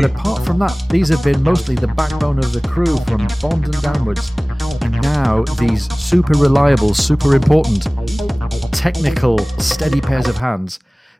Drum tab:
HH |x-oxx-oxx-oxx-ox|x-oxx-oxx-oxx-ox|x-oxx-oxx-oxx-ox|x-oxx-oxx-oxx-ox|
SD |----------------|----------------|----------------|----------------|
BD |o---o---o---o---|o---o---o---o---|o---o---o---o---|o---o---o---o---|

HH |x-oxx-oxx-oxx-ox|x-oxx-oxx-oxx-ox|
SD |----------------|------r--r-r--r-|
BD |o---o---o---o---|o---o---o---o---|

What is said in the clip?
But apart from that, these have been mostly the backbone of the crew from Bonden downwards, and now these super reliable, super important, technical, steady pairs of hands,